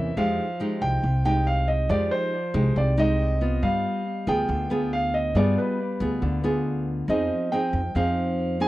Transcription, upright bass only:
Already playing: E2
0.17 F2
0.82 C2
1.03 C2
1.89 F2
2.54 C2
2.76 C2
3.63 G2
4.27 D2
4.49 D2
5.35 G2
6.00 D2
6.22 D2
7.08 F2
7.73 F2
7.95 F2

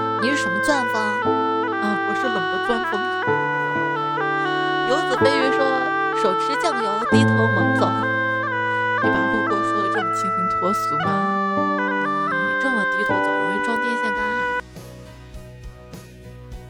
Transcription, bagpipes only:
Already playing: A4
0.19 C5 D5
0.74 B4
1.22 A4
1.63 B4
1.68 A4
1.73 G4
2.24 F#4
2.66 G4
2.73 F#4
2.84 E4
2.92 F#4
3.23 B4
3.96 A4
4.17 G4 B4
4.45 F#4
5.14 E4 A4
5.42 G4
6.13 A4
6.54 B4
6.63 A4
6.72 G4
6.81 A4
7.02 E5
7.06 C5 D5
7.79 A4
8.03 C5
8.43 D5
8.47 C5
8.52 B4
8.98 D5
9.02 C5
9.47 D5 E5
9.95 F#5 G#5
10.02 E5
11.00 D5 F#5
11.79 B4
11.88 B4 C5
12.05 D5
12.27 E5
12.32 C5
13.10 B4

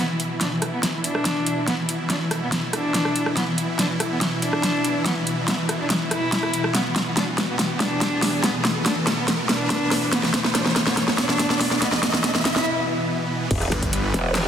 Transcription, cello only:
0.09 E3
0.20 E3
0.30 E3
0.41 D4
0.52 E3
0.62 E3
0.73 B3
0.83 E3
0.94 E3
1.04 D4
1.68 B3
1.78 E3
1.89 E3
1.99 E3
2.10 D4
2.20 E3
2.31 E3
2.42 B3
2.52 E3
2.63 E3
2.73 D4
3.37 B3
3.47 E3
3.58 E3
3.69 E3
3.79 D4
3.90 E3
4.00 E3
4.11 B3
4.21 E3
4.32 E3
4.42 D4
5.06 B3
5.16 E3
5.27 E3
5.38 E3
5.48 B3
5.59 E3
5.69 E3
5.80 D4
5.90 E3
6.01 E3
6.11 E4
6.75 B3
6.85 E3
6.96 E3
7.06 E3
7.17 D4
7.28 E3
7.38 E3
7.49 B3
7.59 E3
7.70 E3
7.80 D4
8.44 B3
8.54 E3
8.65 E3
8.76 E3
8.86 D4
8.97 E3
9.07 E3
9.18 B3
9.28 E3
9.39 E3
9.49 D4
10.13 B3
10.23 E3
10.34 E3
10.44 E3
10.55 D4
10.66 E3
10.76 E3
10.87 B3
10.97 E3
11.08 E3
11.18 D4
11.82 B3
11.93 E3
12.03 E3
12.14 E3
12.24 D4
12.35 E3
12.45 E3
12.56 E4

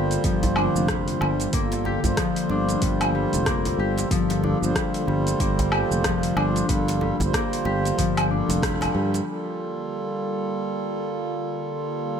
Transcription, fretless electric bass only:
Already playing: G1
0.24 G1
0.76 F1
1.21 G1
1.53 G1
2.05 G1
2.50 G1
2.82 G1
3.34 F1
3.79 G1
4.11 G1
4.62 G1
5.08 G1
5.40 G1
5.91 F1
6.36 G1
6.69 G1
7.20 G1
7.66 G1
7.98 G1
8.49 F1
8.95 G2

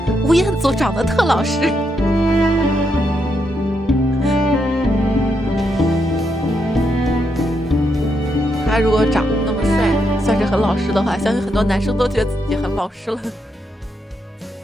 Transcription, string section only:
Already playing: C3 A5
0.07 A4 E5
1.98 B3 G4 D5 A5
3.89 C4 E5 G5
5.79 B3
7.71 C4 A4 D5 F#5
9.62 B3 G4 G5
11.53 G4 B4 D5

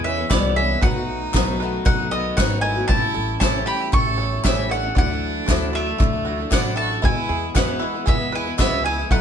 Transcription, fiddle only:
0.05 C#4
0.30 B3
0.57 C#4
0.82 D#4
1.86 D#4
2.14 B3
2.39 D#4
2.64 E4
2.89 E4
3.41 E4
3.68 G4
3.94 A4
4.46 C#4
4.72 D4
4.97 D4
5.75 A3
6.53 D4
6.79 F#4
7.04 E4
7.56 B3
8.08 B3
8.33 E4
8.59 B3
8.84 E4
9.11 D#4

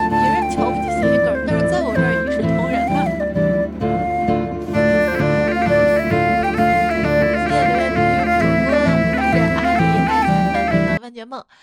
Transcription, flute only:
0.11 A5
0.42 G5
0.56 G5
0.88 F5
1.03 D5
1.35 C5
1.49 D5
1.81 E5
1.96 C5
2.27 D5
2.42 E5
2.73 F5
2.88 G5
3.06 E5
3.20 D5
3.34 D5
3.80 F5
4.75 D5
5.08 C5
5.22 D5
5.55 F5
5.69 D5
5.99 E5
6.13 F5
6.44 G5
6.58 F5
6.91 E5
7.06 D5
7.37 F5
7.50 F5
7.81 E5
7.95 F5
8.26 F5
8.40 E5
8.72 D5
8.86 E5
9.18 G5
9.33 E5
9.65 F5
9.79 G5
10.09 A5
10.22 G5
10.55 F5
10.71 E5

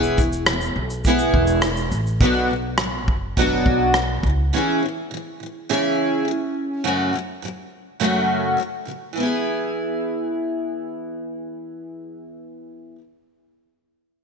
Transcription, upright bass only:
Already playing: E1
0.76 B1
1.34 E1
1.92 A1
2.21 B1
3.08 F#1
3.66 B1
4.23 C#2

